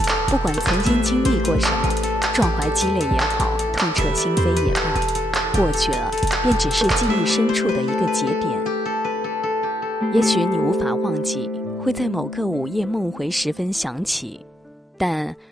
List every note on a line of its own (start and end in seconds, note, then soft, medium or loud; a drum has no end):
0.00 0.20 E1 loud
0.00 0.91 E3 medium
0.00 0.82 E4 medium
0.00 0.28 G4 medium
0.00 0.82 G4 medium
0.00 0.67 B4 medium
0.00 0.83 B4 medium
0.00 closed hi-hat medium
0.08 0.47 A4 medium
0.08 clap loud
0.08 closed hi-hat medium
0.19 0.27 D1 loud
0.28 0.65 E1 loud
0.28 2.42 G4 medium
0.28 closed hi-hat medium
0.47 1.63 A4 medium
0.47 closed hi-hat medium
0.54 cross-stick medium
0.54 closed hi-hat medium
0.61 closed hi-hat medium
0.67 0.86 E1 loud
0.67 1.31 B4 medium
0.67 clap loud
0.67 closed hi-hat medium
0.73 closed hi-hat soft
0.80 closed hi-hat soft
0.85 1.24 A1 loud
0.85 4.17 A3 medium
0.85 3.94 E4 medium
0.85 3.95 G4 medium
0.85 2.59 E5 loud
0.85 closed hi-hat medium
0.89 3.95 C5 medium
1.06 2.91 D5 medium
1.06 closed hi-hat medium
1.25 1.54 A1 loud
1.25 1.51 C5 medium
1.25 closed hi-hat medium
1.45 1.83 B4 medium
1.45 closed hi-hat medium
1.55 1.76 A1 loud
1.64 2.03 A4 medium
1.64 clap loud
1.64 closed hi-hat medium
1.75 1.83 G1 loud
1.84 2.40 A1 loud
1.84 2.81 B4 medium
1.84 closed hi-hat soft
1.90 closed hi-hat medium
1.97 closed hi-hat medium
2.03 2.61 A4 medium
2.03 closed hi-hat medium
2.23 clap loud
2.23 closed hi-hat medium
2.42 2.83 A1 loud
2.42 3.39 G4 loud
2.42 closed hi-hat medium
2.62 3.00 A4 medium
2.62 closed hi-hat medium
2.81 3.10 E2 loud
2.81 4.43 B4 medium
2.81 closed hi-hat medium
3.01 3.20 A4 medium
3.01 closed hi-hat medium
3.11 3.39 A1 loud
3.20 3.59 A4 medium
3.20 clap loud
3.20 closed hi-hat soft
3.30 closed hi-hat medium
3.39 3.77 A1 loud
3.39 5.54 G4 medium
3.39 closed hi-hat medium
3.59 4.76 A4 medium
3.59 closed hi-hat medium
3.79 clap loud
3.79 closed hi-hat medium
3.95 4.17 E1 loud
3.95 7.15 E3 medium
3.95 7.05 E4 medium
3.95 7.06 G4 medium
3.95 5.71 E5 loud
3.95 closed hi-hat medium
4.00 7.07 B4 medium
4.18 6.02 D5 medium
4.18 closed hi-hat medium
4.37 4.66 E2 loud
4.37 4.62 C5 medium
4.37 closed hi-hat medium
4.56 4.95 B4 medium
4.56 closed hi-hat medium
4.67 4.94 E1 loud
4.76 5.15 A4 medium
4.76 clap loud
4.76 closed hi-hat medium
4.95 5.52 E1 loud
4.95 5.92 B4 medium
4.95 closed hi-hat soft
5.02 closed hi-hat medium
5.09 closed hi-hat medium
5.15 5.73 A4 medium
5.15 closed hi-hat medium
5.35 clap loud
5.35 closed hi-hat medium
5.54 6.20 E1 loud
5.54 6.51 G4 medium
5.54 closed hi-hat medium
5.74 6.12 A4 medium
5.74 closed hi-hat medium
5.93 6.90 B4 medium
5.93 closed hi-hat medium
6.12 6.31 A4 medium
6.12 closed hi-hat soft
6.18 closed hi-hat medium
6.23 6.44 E1 loud
6.23 closed hi-hat medium
6.27 closed hi-hat medium
6.32 6.71 A4 medium
6.32 clap loud
6.32 closed hi-hat medium
6.42 6.51 D1 loud
6.51 6.89 E1 loud
6.51 8.66 G4 medium
6.51 closed hi-hat medium
6.71 7.88 A4 medium
6.71 closed hi-hat medium
6.77 cross-stick medium
6.77 closed hi-hat medium
6.84 closed hi-hat medium
6.90 7.09 E1 loud
6.90 7.55 B4 medium
6.90 clap loud
6.90 closed hi-hat medium
6.97 closed hi-hat soft
7.03 closed hi-hat soft
7.08 10.00 A3 medium
7.08 9.98 E4 medium
7.08 9.98 G4 medium
7.08 8.82 E5 loud
7.12 9.99 C5 medium
7.29 9.14 D5 medium
7.49 7.75 C5 medium
7.69 8.07 B4 medium
7.88 8.27 A4 medium
8.07 9.04 B4 medium
8.27 8.85 A4 medium
8.66 9.63 G4 medium
8.85 9.24 A4 medium
9.04 11.09 B4 medium
9.24 9.43 A4 medium
9.43 9.82 A4 medium
9.63 11.98 G4 medium
9.82 10.21 A4 medium
10.00 10.16 A3 medium
10.00 10.19 E4 soft
10.00 10.21 G4 soft
10.00 10.22 C5 medium
10.17 13.50 A3 medium
10.17 13.51 E4 medium
10.21 13.54 G4 medium
10.21 12.41 A4 medium
10.26 13.57 C5 medium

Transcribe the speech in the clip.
不管曾经经历过什么，壮怀激烈也好，痛彻心扉也罢，过去了便只是记忆深处的一个节点。”也许你无法忘记，会在某个午夜梦回时分想起，但